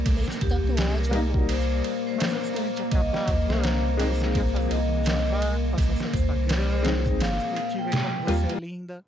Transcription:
Already playing: upright piano G3 A#3 D#4, ambient pad A#3
0.06 sub bass C2, kick, ride
0.28 snare
0.41 sub bass D#2, vibraphone G4, kick, ride
0.63 sub bass C2
0.77 snare, ride
0.99 vibraphone A#4
1.11 upright piano G3 A#3 D#4, ride
1.34 kick
1.49 vibraphone C5, ride
1.84 ride
2.07 vibraphone C5
2.20 snare, ride
2.56 ride
2.77 ride
2.91 sub bass C2, vibraphone D#5, kick, ride
3.14 snare
3.28 sub bass D#2, kick, ride
3.49 sub bass C2, vibraphone C5, snare
3.64 snare, ride
3.97 upright piano G#3 C4 D#4, vibraphone C5, ride
4.22 snare
4.35 kick, ride
4.56 ride
4.70 sub bass C2, vibraphone D#5, ride
5.06 vibraphone D#5, snare, ride
5.42 ride
5.78 sub bass C2, kick, ride
6.00 snare
6.13 sub bass D#2, vibraphone C5, kick, ride
6.35 sub bass C2
6.49 snare, ride
6.71 vibraphone C5
6.83 upright piano G#3 C4, snare, ride
6.87 upright piano D#4
7.06 kick
7.20 sub bass G1, vibraphone F5, snare, ride
7.56 ride
7.79 vibraphone G5
7.92 snare, ride
8.27 sub bass D#2, upright piano G3 A#3 F4, ride
8.49 ride

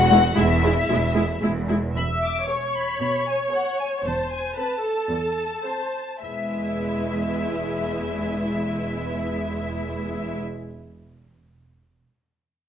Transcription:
Already playing: double bass section E1, cello section E2, violin section F#4 F#5
0.10 viola section G#3 E4
0.36 double bass section E1, cello section E2, viola section G#3 E4, violin section E4 E5
0.63 viola section G#3 E4
0.90 double bass section E1, cello section E2, viola section G#3 E4
1.16 viola section G#3 E4
1.42 double bass section E1, cello section E2, viola section G#3 E4
1.69 viola section G#3 E4
1.96 double bass section E1, cello section E2, viola section E5, violin section B5
2.24 violin section D6
2.48 violin section B3 G#4 C#6, viola section C#5
2.75 violin section B5
3.00 cello section B2, violin section B5
3.27 violin section G#5
3.52 violin section B3 G#4 F#5
3.79 violin section G#5
4.04 double bass section E1, cello section E2, viola section C5, violin section A5
4.31 violin section G#5
4.57 violin section C4 A4 A5, viola section B4
4.84 viola section A4
5.11 cello section E2
5.65 violin section C4 A4, viola section C5
6.22 double bass section E1, cello section E2, viola section G#3 E4, violin section B4 E5

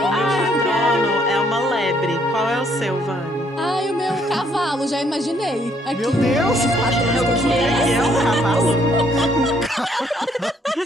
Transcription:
Already playing: cello section C#3, french horn section C#4 G#4, viola section A#4, violin section C#5 A#5, flute A#5
1.82 cello section C#3, viola section A#4, flute A#5, violin section A#5
2.89 french horn section C#4 G#4, viola section G#4, violin section C#5 G#5, flute G#5
5.07 violin section C#5
6.11 double bass section A#1, timpani A#2, viola section A#3 F4, french horn section C#4 A#4, cello section C#4, violin section C#5 F5, tam-tam
6.38 viola section C#4, violin section A#4 F5
6.64 viola section A#3 F4, violin section C#5
6.89 viola section C#4, violin section A#4 F5
7.13 viola section A#3 F4, cello section F4, violin section C#5
7.38 viola section C#4, violin section A#4 F5
7.59 violin section G#5
7.64 viola section A#3 F4, violin section C#5
7.88 viola section C#4, violin section A#4 F5
8.09 viola section A#3 F4, cello section D#4, violin section A#5
8.14 violin section C#5
8.36 viola section C#4, violin section A#4 F5
8.62 viola section A#3 F4, violin section C#5
8.86 viola section C#4, violin section A#4 F5
9.09 viola section A#3 F4, cello section C#4, violin section C#5
9.36 viola section C#4, violin section A#4 F5
9.58 viola section A#3 F4, cello section F4, violin section C#5

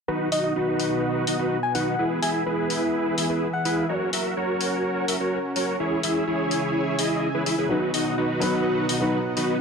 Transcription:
0.08 supersaw synth B2 B3 D#4 F#4 B4 D#5 F#5
0.32 supersaw synth D#4 F#4 D#5, soft synth lead D#5, open hi-hat
0.44 soft synth lead D#5
0.56 supersaw synth D#4 F#4 B4
0.80 open hi-hat
1.27 supersaw synth D#4 F#4 D#5, open hi-hat
1.39 supersaw synth D#4 F#4 B4
1.63 soft synth lead G#5
1.75 supersaw synth D#4 F#4 B4, soft synth lead F#5, open hi-hat
1.99 supersaw synth E3 E4 G#4 B4 E5 B5
2.22 supersaw synth E4 G#4 E5, soft synth lead G#5, open hi-hat
2.34 soft synth lead G#5
2.46 supersaw synth E4 G#4 B4
2.70 open hi-hat
3.18 supersaw synth E4 G#4 E5, open hi-hat
3.30 supersaw synth E4 G#4 B4
3.53 soft synth lead F#5
3.65 supersaw synth E4 G#4 B4, open hi-hat
3.89 supersaw synth C#4 F#4 A#4 C#5
4.13 supersaw synth F#4 A#4 E5, open hi-hat
4.37 supersaw synth F#4 A#4 C#5
4.61 open hi-hat
5.08 supersaw synth F#4 A#4 E5, open hi-hat
5.20 supersaw synth F#4 A#4 C#5
5.56 supersaw synth F#4 A#4 C#5, open hi-hat
5.80 supersaw synth C#3 E4 G#4 C#5 E5 G#5
6.03 supersaw synth E4 G#4 E5, open hi-hat
6.27 supersaw synth E4 G#4 C#5
6.51 open hi-hat
6.99 supersaw synth E4 G#4 D#5, open hi-hat
7.34 supersaw synth E4 G#4 B4
7.46 supersaw synth E4 G#4 E5, open hi-hat
7.58 supersaw synth E4 G#4 B4
7.69 supersaw synth B2 B3 D#4 F#4 B4 D#5 F#5, grand piano F#3 B3 D#4 B4
7.94 supersaw synth D#4 F#4 D#5, open hi-hat
8.18 supersaw synth D#4 F#4 B4
8.40 grand piano F#3 B3 D#4 B4, open hi-hat
8.89 supersaw synth D#4 F#4 D#5, open hi-hat
9.00 grand piano F#3 B3 D#4 B4, supersaw synth D#4 F#4 B4
9.37 supersaw synth D#4 F#4 B4, open hi-hat

